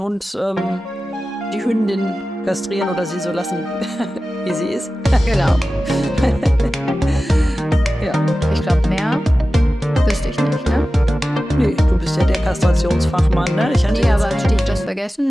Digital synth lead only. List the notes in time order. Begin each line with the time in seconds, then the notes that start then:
0.57 F5
0.85 C#5
1.13 G#5
1.41 F5
1.97 F5
2.81 G5
3.09 D#5
3.37 G5
3.65 D#5
4.21 D#5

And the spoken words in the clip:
Hund, ähm, die Hündin kastrieren oder sie so lassen, wie sie ist. Genau. Ja. Ich glaube, mehr wüsste ich nicht, ne? Nee, du bist ja der Kastrationsfachmann, ne? Ich hatte nee, aber halt hätte ich was vergessen?